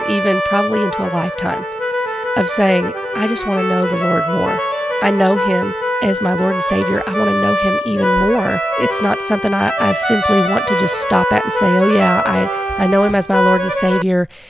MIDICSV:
0, 0, Header, 1, 2, 480
1, 0, Start_track
1, 0, Key_signature, 2, "major"
1, 0, Tempo, 443459
1, 16, Time_signature, 2, 2, 24, 8
1, 15176, End_track
2, 0, Start_track
2, 0, Title_t, "Accordion"
2, 0, Program_c, 0, 21
2, 11, Note_on_c, 0, 74, 95
2, 725, Note_off_c, 0, 74, 0
2, 780, Note_on_c, 0, 71, 66
2, 968, Note_off_c, 0, 71, 0
2, 981, Note_on_c, 0, 69, 81
2, 1107, Note_off_c, 0, 69, 0
2, 1122, Note_on_c, 0, 73, 70
2, 1246, Note_off_c, 0, 73, 0
2, 1250, Note_on_c, 0, 74, 64
2, 1443, Note_off_c, 0, 74, 0
2, 1462, Note_on_c, 0, 71, 66
2, 1588, Note_off_c, 0, 71, 0
2, 1598, Note_on_c, 0, 69, 72
2, 1725, Note_off_c, 0, 69, 0
2, 1741, Note_on_c, 0, 69, 61
2, 1929, Note_off_c, 0, 69, 0
2, 1951, Note_on_c, 0, 71, 82
2, 2065, Note_off_c, 0, 71, 0
2, 2082, Note_on_c, 0, 71, 72
2, 2221, Note_off_c, 0, 71, 0
2, 2228, Note_on_c, 0, 69, 70
2, 2414, Note_off_c, 0, 69, 0
2, 2429, Note_on_c, 0, 71, 85
2, 2681, Note_off_c, 0, 71, 0
2, 2698, Note_on_c, 0, 74, 74
2, 2910, Note_off_c, 0, 74, 0
2, 2911, Note_on_c, 0, 71, 83
2, 3035, Note_off_c, 0, 71, 0
2, 3052, Note_on_c, 0, 69, 81
2, 3112, Note_off_c, 0, 69, 0
2, 3193, Note_on_c, 0, 67, 76
2, 3286, Note_on_c, 0, 71, 68
2, 3292, Note_off_c, 0, 67, 0
2, 3385, Note_on_c, 0, 67, 83
2, 3391, Note_off_c, 0, 71, 0
2, 3655, Note_on_c, 0, 66, 68
2, 3669, Note_off_c, 0, 67, 0
2, 3755, Note_on_c, 0, 67, 68
2, 3764, Note_off_c, 0, 66, 0
2, 3855, Note_off_c, 0, 67, 0
2, 3856, Note_on_c, 0, 69, 102
2, 4117, Note_off_c, 0, 69, 0
2, 4146, Note_on_c, 0, 71, 80
2, 4249, Note_on_c, 0, 73, 68
2, 4251, Note_off_c, 0, 71, 0
2, 4342, Note_on_c, 0, 76, 90
2, 4354, Note_off_c, 0, 73, 0
2, 4629, Note_off_c, 0, 76, 0
2, 4630, Note_on_c, 0, 71, 70
2, 4819, Note_off_c, 0, 71, 0
2, 4823, Note_on_c, 0, 69, 95
2, 4955, Note_off_c, 0, 69, 0
2, 4957, Note_on_c, 0, 73, 84
2, 5100, Note_on_c, 0, 74, 81
2, 5105, Note_off_c, 0, 73, 0
2, 5305, Note_on_c, 0, 71, 84
2, 5316, Note_off_c, 0, 74, 0
2, 5436, Note_off_c, 0, 71, 0
2, 5444, Note_on_c, 0, 69, 80
2, 5575, Note_off_c, 0, 69, 0
2, 5596, Note_on_c, 0, 69, 66
2, 5784, Note_off_c, 0, 69, 0
2, 5800, Note_on_c, 0, 71, 100
2, 5930, Note_off_c, 0, 71, 0
2, 5946, Note_on_c, 0, 71, 79
2, 6075, Note_on_c, 0, 69, 77
2, 6080, Note_off_c, 0, 71, 0
2, 6285, Note_off_c, 0, 69, 0
2, 6290, Note_on_c, 0, 71, 79
2, 6544, Note_off_c, 0, 71, 0
2, 6560, Note_on_c, 0, 71, 71
2, 6900, Note_on_c, 0, 69, 70
2, 6909, Note_off_c, 0, 71, 0
2, 7037, Note_on_c, 0, 73, 82
2, 7038, Note_off_c, 0, 69, 0
2, 7233, Note_on_c, 0, 74, 87
2, 7246, Note_off_c, 0, 73, 0
2, 7363, Note_off_c, 0, 74, 0
2, 7367, Note_on_c, 0, 71, 75
2, 7511, Note_on_c, 0, 69, 64
2, 7513, Note_off_c, 0, 71, 0
2, 7723, Note_on_c, 0, 74, 88
2, 7724, Note_off_c, 0, 69, 0
2, 8431, Note_off_c, 0, 74, 0
2, 8627, Note_on_c, 0, 73, 58
2, 8678, Note_off_c, 0, 73, 0
2, 8683, Note_on_c, 0, 71, 103
2, 8963, Note_off_c, 0, 71, 0
2, 8970, Note_on_c, 0, 73, 78
2, 9033, Note_off_c, 0, 73, 0
2, 9037, Note_on_c, 0, 76, 62
2, 9058, Note_off_c, 0, 76, 0
2, 9068, Note_on_c, 0, 74, 86
2, 9167, Note_off_c, 0, 74, 0
2, 9169, Note_on_c, 0, 76, 84
2, 9435, Note_on_c, 0, 73, 84
2, 9445, Note_off_c, 0, 76, 0
2, 9538, Note_off_c, 0, 73, 0
2, 9542, Note_on_c, 0, 71, 87
2, 9633, Note_off_c, 0, 71, 0
2, 9633, Note_on_c, 0, 67, 88
2, 10387, Note_on_c, 0, 79, 87
2, 10409, Note_off_c, 0, 67, 0
2, 10485, Note_on_c, 0, 76, 97
2, 10493, Note_off_c, 0, 79, 0
2, 10581, Note_on_c, 0, 74, 96
2, 10583, Note_off_c, 0, 76, 0
2, 10712, Note_on_c, 0, 76, 99
2, 10728, Note_off_c, 0, 74, 0
2, 10854, Note_on_c, 0, 78, 100
2, 10862, Note_off_c, 0, 76, 0
2, 11062, Note_on_c, 0, 74, 109
2, 11071, Note_off_c, 0, 78, 0
2, 11294, Note_on_c, 0, 78, 76
2, 11313, Note_off_c, 0, 74, 0
2, 11336, Note_off_c, 0, 78, 0
2, 11341, Note_on_c, 0, 76, 83
2, 11445, Note_on_c, 0, 74, 78
2, 11448, Note_off_c, 0, 76, 0
2, 11551, Note_off_c, 0, 74, 0
2, 11551, Note_on_c, 0, 71, 95
2, 11827, Note_on_c, 0, 69, 85
2, 11832, Note_off_c, 0, 71, 0
2, 11921, Note_off_c, 0, 69, 0
2, 11923, Note_on_c, 0, 73, 67
2, 12025, Note_on_c, 0, 71, 87
2, 12030, Note_off_c, 0, 73, 0
2, 12294, Note_on_c, 0, 69, 82
2, 12308, Note_off_c, 0, 71, 0
2, 12503, Note_on_c, 0, 71, 89
2, 12509, Note_off_c, 0, 69, 0
2, 12759, Note_off_c, 0, 71, 0
2, 12779, Note_on_c, 0, 73, 92
2, 12874, Note_on_c, 0, 74, 72
2, 12885, Note_off_c, 0, 73, 0
2, 12973, Note_off_c, 0, 74, 0
2, 12985, Note_on_c, 0, 76, 94
2, 13255, Note_on_c, 0, 73, 69
2, 13267, Note_off_c, 0, 76, 0
2, 13363, Note_off_c, 0, 73, 0
2, 13363, Note_on_c, 0, 71, 83
2, 13457, Note_off_c, 0, 71, 0
2, 13472, Note_on_c, 0, 67, 79
2, 14177, Note_off_c, 0, 67, 0
2, 14431, Note_on_c, 0, 71, 118
2, 14681, Note_off_c, 0, 71, 0
2, 14706, Note_on_c, 0, 73, 86
2, 14806, Note_off_c, 0, 73, 0
2, 14814, Note_on_c, 0, 74, 88
2, 14856, Note_off_c, 0, 74, 0
2, 14894, Note_on_c, 0, 73, 103
2, 15024, Note_off_c, 0, 73, 0
2, 15040, Note_on_c, 0, 71, 86
2, 15176, Note_off_c, 0, 71, 0
2, 15176, End_track
0, 0, End_of_file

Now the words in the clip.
even probably into a lifetime of saying, I just want to know the Lord more. I know him as my Lord and Savior. I want to know him even more. It's not something I, I simply want to just stop at and say, oh, yeah, I, I know him as my Lord and Savior,